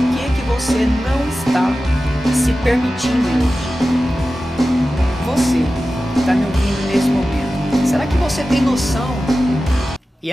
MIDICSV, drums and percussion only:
0, 0, Header, 1, 2, 480
1, 0, Start_track
1, 0, Key_signature, 1, "minor"
1, 0, Tempo, 391389
1, 341, Time_signature, 4, 2, 24, 8
1, 12219, End_track
2, 0, Start_track
2, 0, Title_t, "Drums"
2, 339, Note_on_c, 9, 46, 56
2, 342, Note_on_c, 9, 36, 116
2, 461, Note_off_c, 9, 46, 0
2, 465, Note_off_c, 9, 36, 0
2, 582, Note_on_c, 9, 36, 87
2, 705, Note_off_c, 9, 36, 0
2, 823, Note_on_c, 9, 46, 59
2, 836, Note_on_c, 9, 38, 113
2, 945, Note_off_c, 9, 46, 0
2, 959, Note_off_c, 9, 38, 0
2, 1066, Note_on_c, 9, 36, 75
2, 1189, Note_off_c, 9, 36, 0
2, 1305, Note_on_c, 9, 46, 63
2, 1308, Note_on_c, 9, 36, 113
2, 1427, Note_off_c, 9, 46, 0
2, 1430, Note_off_c, 9, 36, 0
2, 1781, Note_on_c, 9, 46, 61
2, 1795, Note_on_c, 9, 38, 122
2, 1904, Note_off_c, 9, 46, 0
2, 1917, Note_off_c, 9, 38, 0
2, 2264, Note_on_c, 9, 46, 63
2, 2267, Note_on_c, 9, 36, 115
2, 2387, Note_off_c, 9, 46, 0
2, 2389, Note_off_c, 9, 36, 0
2, 2505, Note_on_c, 9, 36, 77
2, 2628, Note_off_c, 9, 36, 0
2, 2744, Note_on_c, 9, 46, 57
2, 2758, Note_on_c, 9, 38, 112
2, 2867, Note_off_c, 9, 46, 0
2, 2881, Note_off_c, 9, 38, 0
2, 2985, Note_on_c, 9, 36, 88
2, 3108, Note_off_c, 9, 36, 0
2, 3222, Note_on_c, 9, 36, 99
2, 3237, Note_on_c, 9, 38, 58
2, 3345, Note_off_c, 9, 36, 0
2, 3359, Note_off_c, 9, 38, 0
2, 3720, Note_on_c, 9, 38, 90
2, 3843, Note_off_c, 9, 38, 0
2, 3946, Note_on_c, 9, 38, 92
2, 4069, Note_off_c, 9, 38, 0
2, 4172, Note_on_c, 9, 49, 127
2, 4175, Note_on_c, 9, 36, 127
2, 4295, Note_off_c, 9, 49, 0
2, 4298, Note_off_c, 9, 36, 0
2, 4651, Note_on_c, 9, 46, 73
2, 4665, Note_on_c, 9, 38, 125
2, 4774, Note_off_c, 9, 46, 0
2, 4787, Note_off_c, 9, 38, 0
2, 5015, Note_on_c, 9, 36, 87
2, 5132, Note_on_c, 9, 46, 70
2, 5137, Note_off_c, 9, 36, 0
2, 5137, Note_on_c, 9, 36, 91
2, 5254, Note_off_c, 9, 46, 0
2, 5260, Note_off_c, 9, 36, 0
2, 5610, Note_on_c, 9, 46, 66
2, 5624, Note_on_c, 9, 38, 124
2, 5733, Note_off_c, 9, 46, 0
2, 5747, Note_off_c, 9, 38, 0
2, 6092, Note_on_c, 9, 46, 75
2, 6100, Note_on_c, 9, 36, 126
2, 6214, Note_off_c, 9, 46, 0
2, 6222, Note_off_c, 9, 36, 0
2, 6568, Note_on_c, 9, 46, 69
2, 6582, Note_on_c, 9, 38, 114
2, 6691, Note_off_c, 9, 46, 0
2, 6704, Note_off_c, 9, 38, 0
2, 6942, Note_on_c, 9, 36, 97
2, 7057, Note_on_c, 9, 46, 64
2, 7063, Note_off_c, 9, 36, 0
2, 7063, Note_on_c, 9, 36, 93
2, 7180, Note_off_c, 9, 46, 0
2, 7185, Note_off_c, 9, 36, 0
2, 7540, Note_on_c, 9, 46, 67
2, 7554, Note_on_c, 9, 38, 117
2, 7663, Note_off_c, 9, 46, 0
2, 7676, Note_off_c, 9, 38, 0
2, 8019, Note_on_c, 9, 49, 120
2, 8022, Note_on_c, 9, 36, 125
2, 8142, Note_off_c, 9, 49, 0
2, 8145, Note_off_c, 9, 36, 0
2, 8495, Note_on_c, 9, 46, 67
2, 8508, Note_on_c, 9, 38, 113
2, 8617, Note_off_c, 9, 46, 0
2, 8631, Note_off_c, 9, 38, 0
2, 8863, Note_on_c, 9, 36, 94
2, 8978, Note_on_c, 9, 46, 70
2, 8982, Note_off_c, 9, 36, 0
2, 8982, Note_on_c, 9, 36, 106
2, 9101, Note_off_c, 9, 46, 0
2, 9104, Note_off_c, 9, 36, 0
2, 9459, Note_on_c, 9, 46, 73
2, 9473, Note_on_c, 9, 38, 124
2, 9582, Note_off_c, 9, 46, 0
2, 9596, Note_off_c, 9, 38, 0
2, 9938, Note_on_c, 9, 46, 78
2, 9944, Note_on_c, 9, 36, 127
2, 10061, Note_off_c, 9, 46, 0
2, 10067, Note_off_c, 9, 36, 0
2, 10412, Note_on_c, 9, 46, 70
2, 10426, Note_on_c, 9, 38, 112
2, 10535, Note_off_c, 9, 46, 0
2, 10548, Note_off_c, 9, 38, 0
2, 10785, Note_on_c, 9, 36, 90
2, 10898, Note_on_c, 9, 46, 62
2, 10902, Note_off_c, 9, 36, 0
2, 10902, Note_on_c, 9, 36, 109
2, 11020, Note_off_c, 9, 46, 0
2, 11024, Note_off_c, 9, 36, 0
2, 11371, Note_on_c, 9, 46, 66
2, 11384, Note_on_c, 9, 38, 123
2, 11493, Note_off_c, 9, 46, 0
2, 11507, Note_off_c, 9, 38, 0
2, 11849, Note_on_c, 9, 49, 116
2, 11858, Note_on_c, 9, 36, 124
2, 11972, Note_off_c, 9, 49, 0
2, 11980, Note_off_c, 9, 36, 0
2, 12219, End_track
0, 0, End_of_file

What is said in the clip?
que que você não está se permitindo hoje? Você que está me ouvindo nesse momento, será que você tem noção e